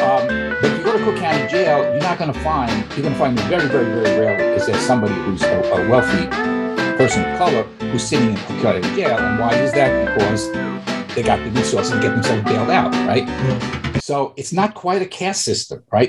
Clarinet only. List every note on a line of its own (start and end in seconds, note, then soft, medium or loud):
3.57 3.72 C4 medium
3.70 4.04 E4 medium
4.04 4.28 E4 medium
4.27 4.40 G4 medium
4.39 4.60 F4 medium
4.60 4.66 D4 medium
4.74 5.25 D4 medium
5.42 5.73 F4 medium
5.76 5.96 E4 medium
5.97 6.29 C4 medium
6.32 6.75 B3 medium
6.76 6.97 E4 medium
6.99 7.11 G4 medium
7.11 7.43 A4 medium
9.05 9.20 A3 medium
9.18 9.50 B3 medium
9.51 9.71 D4 medium
9.72 9.84 E4 medium
9.84 10.08 E4 medium
10.06 10.19 D4 medium
10.19 10.71 E4 medium
11.80 11.93 B3 medium
11.91 12.24 C4 medium
12.25 12.35 D4 loud
12.45 13.57 B3 medium